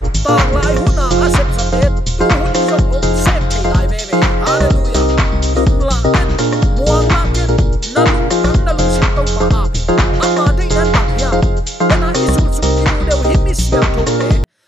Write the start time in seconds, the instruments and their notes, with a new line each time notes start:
0.04 shaker
0.15 fm bass G#1, closed hi-hat, open hi-hat, shaker
0.28 synth stab A#2 D4 F4 G#4 A#4 F5, closed hi-hat, shaker
0.39 kick, snare, clap, closed hi-hat, shaker
0.52 fm bass D2, shaker
0.63 fm bass G#1, synth stab F3 D#4 F4 G#4 C5 F5, cross-stick, closed hi-hat, open hi-hat, shaker
0.76 cross-stick, open hi-hat, shaker
0.87 fm bass F1, kick, closed hi-hat, tambourine, crash, shaker
1.00 tambourine, shaker
1.10 fm bass F1, synth stab F3 D#4 F4 G#4 C5 F5, snare, closed hi-hat, open hi-hat, tambourine, shaker
1.25 snare, tambourine, shaker
1.34 kick, snare, clap, closed hi-hat, tambourine, shaker
1.48 fm bass F1, tambourine
1.59 closed hi-hat, open hi-hat, tambourine, shaker
1.72 synth stab F3 D#4 F4 G#4 C5 F5, closed hi-hat, tambourine, shaker
1.82 kick, closed hi-hat, tambourine, shaker
1.96 shaker
2.06 fm bass D#1, closed hi-hat, open hi-hat, tambourine, shaker
2.20 synth stab F3 D#4 F4 G#4 C5 F5, tambourine, shaker
2.30 fm bass F1, kick, snare, clap, closed hi-hat, tambourine, shaker
2.45 fm bass F1, snare
2.54 synth stab F3 D#4 F4 G#4 C5 F5, cross-stick, snare, open hi-hat, tambourine, shaker
2.68 cross-stick, tambourine, shaker
2.79 kick, closed hi-hat, tambourine, shaker
2.92 tambourine, shaker
3.03 fm bass F1, synth stab F3 D#4 F4 G#4 C5 F5, closed hi-hat, open hi-hat, tambourine, shaker
3.16 snare, tambourine, shaker
3.27 kick, snare, clap, closed hi-hat, tambourine, shaker
3.41 fm bass F1, closed hi-hat, tambourine
3.50 closed hi-hat, open hi-hat, tambourine, shaker
3.64 synth stab F3 D#4 F4 G#4 C5 F5, tambourine, shaker
3.75 synth stab F3 D#4 F4 G#4 C5, kick, closed hi-hat, tambourine, shaker
3.89 shaker
3.98 closed hi-hat, open hi-hat, tambourine, shaker
4.12 synth stab F3 D#4 F4 G#4 C5 F5, closed hi-hat, tambourine, shaker
4.23 kick, snare, clap, closed hi-hat, tambourine, shaker
4.47 synth stab C3 C4 D#4 G4 A#4 D#5, cross-stick, closed hi-hat, open hi-hat, tambourine, shaker
4.60 fm bass C2, cross-stick, open hi-hat, tambourine, shaker
4.70 fm bass C2, kick, closed hi-hat, tambourine, shaker
4.84 tambourine, shaker
4.94 fm bass C2, synth stab C3 C4 D#4 G4 A#4 D#5, snare, closed hi-hat, open hi-hat, tambourine, shaker
5.08 snare, tambourine, shaker
5.18 kick, snare, clap, closed hi-hat, tambourine, shaker
5.32 fm bass C2, tambourine
5.42 closed hi-hat, open hi-hat, tambourine, shaker
5.56 synth stab C3 C4 D#4 G4 A#4 D#5, closed hi-hat, tambourine, shaker
5.66 synth stab C3, kick, closed hi-hat, tambourine, shaker
5.80 shaker
5.91 fm bass A#1, closed hi-hat, open hi-hat, tambourine, shaker
6.04 synth stab C3 C4 D#4 G4 A#4 D#5, tambourine, shaker
6.15 fm bass C2, kick, snare, clap, closed hi-hat, tambourine, shaker
6.28 fm bass C2, snare
6.38 synth stab A#2 D4 F4 G#4 A#4 F5, cross-stick, snare, open hi-hat, tambourine, shaker
6.52 cross-stick, tambourine, shaker
6.62 kick, closed hi-hat, tambourine, shaker
6.76 tambourine, shaker
6.86 fm bass A#1, synth stab A#2 D4 F4 G#4 A#4 F5, closed hi-hat, open hi-hat, tambourine, shaker
7.00 snare, tambourine, shaker
7.11 kick, snare, clap, closed hi-hat, tambourine, shaker
7.24 fm bass A#1, closed hi-hat, tambourine
7.35 closed hi-hat, open hi-hat, tambourine, shaker
7.48 synth stab A#2 D4 F4 G#4 A#4 F5, tambourine, shaker
7.58 synth stab D4 F4 G#4 F5, kick, closed hi-hat, tambourine, shaker
7.72 shaker
7.83 closed hi-hat, open hi-hat, tambourine, shaker
7.96 synth stab A#2 D4 F4 G#4 A#4 F5, closed hi-hat, tambourine, shaker
8.07 kick, snare, clap, closed hi-hat, tambourine, shaker
8.30 synth stab F3 D#4 F4 G#4 C5 F5, cross-stick, closed hi-hat, open hi-hat, tambourine, shaker
8.44 fm bass A#1, cross-stick, open hi-hat, tambourine, shaker
8.54 fm bass F1, kick, closed hi-hat, tambourine, shaker
8.68 tambourine, shaker
8.79 fm bass F1, synth stab F3 D#4 F4 G#4 C5 F5, snare, closed hi-hat, open hi-hat, tambourine, shaker
8.92 snare, tambourine, shaker
9.02 kick, snare, clap, closed hi-hat, tambourine, shaker
9.16 fm bass F1, tambourine
9.26 closed hi-hat, open hi-hat, tambourine, shaker
9.40 synth stab F3 D#4 F4 G#4 C5 F5, closed hi-hat, tambourine, shaker
9.51 synth stab D#4 F4 G#4 C5 F5, kick, closed hi-hat, tambourine, shaker
9.65 shaker
9.74 fm bass D#1, closed hi-hat, open hi-hat, tambourine, shaker
9.88 synth stab F3 D#4 F4 G#4 C5 F5, tambourine, shaker
9.99 fm bass F1, kick, snare, clap, closed hi-hat, tambourine, shaker
10.12 fm bass F1, snare
10.22 synth stab F3 D#4 F4 G#4 C5 F5, cross-stick, snare, open hi-hat, tambourine, shaker
10.36 cross-stick, tambourine, shaker
10.46 kick, closed hi-hat, tambourine, shaker
10.61 tambourine, shaker
10.70 fm bass F1, synth stab F3 D#4 F4 G#4 C5 F5, closed hi-hat, open hi-hat, tambourine, shaker
10.84 snare, tambourine, shaker
10.95 kick, snare, clap, closed hi-hat, shaker
11.08 fm bass F1, closed hi-hat, tambourine
11.19 closed hi-hat, open hi-hat, tambourine, shaker
11.32 synth stab F3 D#4 F4 G#4 C5 F5, tambourine, shaker
11.42 kick, closed hi-hat, tambourine, shaker
11.56 shaker
11.67 closed hi-hat, open hi-hat, tambourine, shaker
11.80 synth stab F3 D#4 F4 G#4 C5 F5, closed hi-hat, tambourine, shaker
11.90 kick, snare, clap, closed hi-hat, tambourine, shaker
12.14 synth stab C3 C4 D#4 G4 A#4 D#5, cross-stick, closed hi-hat, open hi-hat, tambourine, shaker
12.28 fm bass C2, cross-stick, open hi-hat, tambourine, shaker
12.38 fm bass C2, kick, closed hi-hat, tambourine, shaker
12.52 tambourine, shaker
12.62 fm bass C2, synth stab C3 C4 D#4 G4 A#4 D#5, snare, closed hi-hat, open hi-hat, tambourine, shaker
12.76 snare, tambourine, shaker
12.86 kick, snare, clap, closed hi-hat, tambourine, shaker
13.00 fm bass C2, tambourine
13.10 closed hi-hat, open hi-hat, tambourine, shaker
13.24 synth stab C3 C4 D#4 G4 A#4 D#5, closed hi-hat, tambourine, shaker
13.34 synth stab D#4 G4 A#4 D#5, kick, closed hi-hat, tambourine, shaker
13.49 shaker
13.59 fm bass A#1, closed hi-hat, open hi-hat, tambourine, shaker
13.72 synth stab C3 C4 D#4 G4 A#4 D#5, tambourine, shaker
13.83 fm bass C2, kick, snare, clap, closed hi-hat, tambourine, shaker
13.97 fm bass C2, snare
14.06 synth stab A#2 D4 F4 G#4 A#4 F5, cross-stick, snare, open hi-hat, tambourine, shaker
14.20 cross-stick, tambourine, shaker
14.31 kick, closed hi-hat, tambourine, shaker